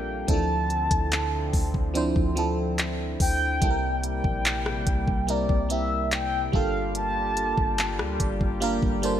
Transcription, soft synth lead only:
Already playing: G5
0.29 A5
3.21 G5
4.05 G5
5.30 D5
5.71 E5
6.13 G5
6.55 F5
6.97 A5

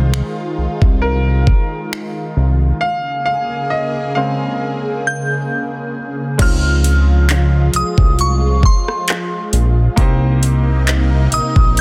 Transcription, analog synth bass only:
Already playing: C2
0.58 C2
0.82 C2
2.37 C2
6.39 C#2
7.74 C2
7.98 C2
9.53 A#1
9.98 C2
11.32 A#1
11.56 A#1

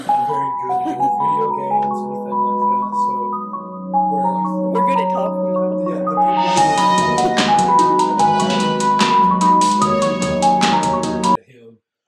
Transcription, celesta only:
0.09 G#5
0.29 B5
0.69 F#5
1.00 G#5
1.20 B5
1.50 A#5
1.71 G#5
1.91 C#6
2.32 B5
2.62 B5
2.82 C#6
2.92 B5
3.33 D#6
3.53 C#6
3.94 G#5
4.24 A#5
4.45 C#6
4.75 B5
4.95 A#5
5.15 D#6
5.56 C#6
5.86 C#6
6.07 D#6
6.17 G#5
6.37 A#5
6.57 G#5
6.78 B5
7.18 F#5
7.48 G#5
7.69 B5
7.99 A#5
8.19 G#5
8.39 C#6
8.81 B5
9.10 B5
9.31 C#6
9.41 B5
9.82 D#6
10.02 C#6
10.42 G#5
10.73 A#5
10.93 C#6
11.24 B5

